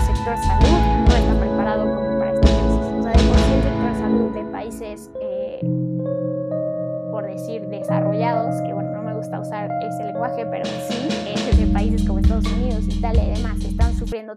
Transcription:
Already playing: G#1 C#3 G#3 A3 B3 C#4 E4 B4 A5
0.15 A5, closed hi-hat
0.42 E1, closed hi-hat
0.59 A1 A3 C#4 E4 G#4, kick, crash
0.63 B4 G#5, snare
1.05 A1 A3 C#4 E4 G#4, kick, snare
1.09 B4 C#5
2.41 A1 A3 C#4 E4 G#4, kick, snare
2.46 B4
3.13 A1 A3 C#4 E4 G#4, kick
3.17 B4, snare
3.33 A1 A3 C#4 E4 G#4, kick, snare, crash
3.37 B4
5.15 C5
5.61 C3 F3 D#4
5.99 C5
6.06 C#5
6.51 D#5
7.82 D5
7.88 C3 F3 D#4 D#5
8.34 F5
9.70 F5
10.15 C#5
10.64 snare
10.90 snare
11.09 snare
11.35 snare
11.52 E1 F#3 G#3 D#4, kick, closed hi-hat
11.78 closed hi-hat
11.98 closed hi-hat
12.24 kick, cross-stick, closed hi-hat
12.44 cross-stick, closed hi-hat
12.71 closed hi-hat
12.90 closed hi-hat
13.14 kick, closed hi-hat
13.35 closed hi-hat
13.61 closed hi-hat
13.81 kick, closed hi-hat
14.07 closed hi-hat

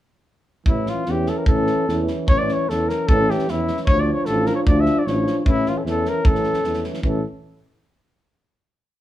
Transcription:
0.66 A1 E3 C#4 E4, kick
0.86 F4, snare
1.06 E2 E3 C#4, snare
1.11 G4
1.26 A4, snare
1.38 A#4
1.46 A1 E3 C#4 A4, kick
1.67 snare
1.88 E2 E3 C#4, snare
2.07 snare
2.28 A1 E3 C#4 C#5, kick
2.38 D5
2.48 snare
2.53 C#5
2.69 E2 E3 C#4 A4, snare
2.89 A#4, snare
3.07 A1 E3 C#4 A4, kick
3.30 G4, snare
3.39 snare
3.48 E2 E3 C#4 E4, snare
3.68 snare
3.77 snare
3.86 D2 F3 D4 C#5, kick
4.00 D5
4.13 C#5
4.25 A1 F3 D4 A4, snare
4.46 A#4, snare
4.55 C#5
4.67 D2 F3 D4 D5, kick
4.80 E5
4.86 snare
4.99 D5
5.05 A1 F3 D4 C#5, snare
5.27 snare
5.44 A1 E3 C#4, kick
5.48 E4
5.66 F4, snare
5.78 A4
5.84 E2 E3 C#4, snare
5.90 A4
6.05 A#4, snare
6.24 A1 E3 C#4 A4, kick
6.35 snare
6.44 snare
6.54 snare
6.62 E2 E3, snare
6.67 C#4
6.74 snare
6.84 snare
6.94 snare
7.02 A1 E3 C#4, kick
7.07 A4

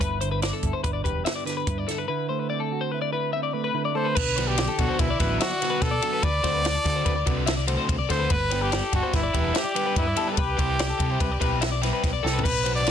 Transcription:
Already playing: D3
0.00 G1 G2 E4 B4, kick, closed hi-hat
0.21 D3 C5, closed hi-hat
0.32 B4
0.42 B3 D5, snare, closed hi-hat
0.53 A4
0.63 G1 E4, kick, closed hi-hat
0.73 C5
0.84 G1 D4 B4, kick, closed hi-hat
0.93 D5
1.04 E1 G4 B4, kick, closed hi-hat
1.25 B3 E5, snare, closed hi-hat
1.35 D5
1.45 D3 B4, snare, closed hi-hat
1.57 B4
1.67 G2 E4, kick, closed hi-hat
1.78 D5
1.88 D3 A4, snare, closed hi-hat
1.98 B4
2.08 D3 E4 B4
2.29 A3 C5
2.39 B4
2.50 C4 D5
2.60 A4
2.72 F#4
2.81 C5
2.92 E4 B4
3.02 D5
3.13 E4 B4
3.33 C4 E5
3.43 D5
3.53 A3 B4
3.64 B4
3.74 D3 E4
3.85 D5
3.95 A3 A4 C5
4.05 B4
4.15 B1 B4, kick, crash
4.36 F#3 B3 D4 F#4 C5, snare, ride
4.47 G4 B4
4.58 D5, snare, ride
4.68 A4
4.78 B1 F#3 B3 D4 F#4, kick, ride
4.89 C5
4.99 B1 E4 B4, kick, ride
5.10 D5
5.20 A1 F#3 B3 D4 F#4 B4, kick, snare, ride
5.40 F#4 E5, snare, ride
5.51 D5
5.61 F#3 B3 D4 F#4 B4, snare, ride
5.70 B4
5.82 B2 A4, kick, snare, ride
5.91 D5
6.02 F#3 B3 D4 F#4 A4, ride
6.13 B4
6.23 D2 B4 D5, kick, ride
6.43 D2 D3 A3 C4 F#4 C5, kick, snare, ride
6.54 B4
6.65 D5, snare, ride
6.75 A4
6.84 D3 A3 C4 F#4, kick, snare, ride
6.96 C5
7.05 D2 B4, kick, ride
7.16 D5
7.26 C2 D3 A3 C4 F#4 B4, kick, ride
7.46 E5, snare, ride
7.57 D5
7.67 D3 A3 C4 F#4 C5, ride
7.77 C5
7.89 C2, kick, ride
7.98 D5
8.09 D2 D3 A3 C4 F#4 A4 C5, kick, snare, ride
8.19 B4
8.30 G1 B4, kick, ride
8.50 G3 B3 D4 G4 C5, snare, ride
8.61 G4 B4
8.72 D5, snare, ride
8.82 A4
8.92 G1 G3 B3 D4 F#4 G4, kick, ride
9.03 C5
9.13 G1 E4 B4, kick, snare, ride
9.23 D5
9.34 E1 G3 B3 D4 G4 B4, kick, ride
9.54 G4 E5, snare, ride
9.64 D5
9.75 G3 B3 D4 G4 B4, ride
9.86 B4
9.96 G2 E4, kick, ride
10.07 D5
10.17 G3 B3 D4 G4 A4, ride
10.28 A4 B4
10.37 C2 G4 B4, kick, ride
10.57 C2 G3 C4 E4 G4 C5, kick, ride
10.69 B4
10.79 D5, snare, ride
10.90 A4
10.99 C3 G3 C4 E4 G4, kick, ride
11.10 C5
11.20 C2 B4, kick, ride
11.32 D5
11.40 B1 G3 C4 E4 G4 B4, kick, ride
11.61 E5, snare, ride
11.72 D5
11.82 G3 C4 E4 G4 B4, snare, ride
11.93 B4
12.03 B1, kick, snare, ride
12.13 D5
12.23 C2 G3 C4 E4 G4 A4, snare
12.33 B4
12.39 floor tom
12.43 B1 B4, kick, crash
12.64 F#3 B3 D4 F#4 C5, ride
12.75 B4 D5
12.85 D5, ride

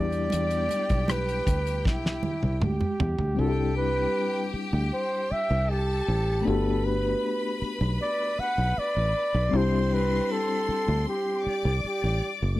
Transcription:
Already playing: E2 G3 B3 D4 E4 G4 D5 G5
0.12 closed hi-hat
0.30 E2, closed hi-hat, muted conga
0.51 closed hi-hat
0.69 closed hi-hat, muted conga
0.89 B1, kick, closed hi-hat
1.08 B4, cross-stick, closed hi-hat, high conga
1.29 closed hi-hat
1.47 D2, kick, closed hi-hat
1.67 closed hi-hat
1.85 B1 E4, kick, snare, muted conga
2.06 snare
2.23 muted conga, low conga
2.43 C2, high tom
2.61 D2, mid tom, high conga
2.65 G4
2.81 mid tom, high conga
3.00 E2, floor tom, high conga
3.19 D2, floor tom
3.35 C2 G3 C4 D4 G4
3.39 E4 F#4 A4 G5
3.49 G4
3.77 B4
4.54 muted fingered electric bass stroke
4.73 D2
4.94 C5
5.31 E5, muted fingered electric bass stroke
5.50 C2
5.68 G4 A4 A5
6.08 A1
6.42 A3 B3 D4 B4 B5
6.47 G1 F#4 G4 A4
6.85 B4
7.62 muted fingered electric bass stroke
7.81 B1
8.02 D5
8.39 F#5, muted fingered electric bass stroke
8.58 B1
8.78 D5, muted fingered electric bass stroke
8.97 A1
9.34 B1
9.49 C2 G3 C4 D4 C6
9.55 E4 G4 C5
9.94 B4
10.32 A4
10.69 muted fingered electric bass stroke
10.88 D2
11.09 G4
11.45 D5 D6, muted fingered electric bass stroke
11.65 C2
11.84 G4, muted fingered electric bass stroke
12.04 A1
12.42 F#1
12.56 A3

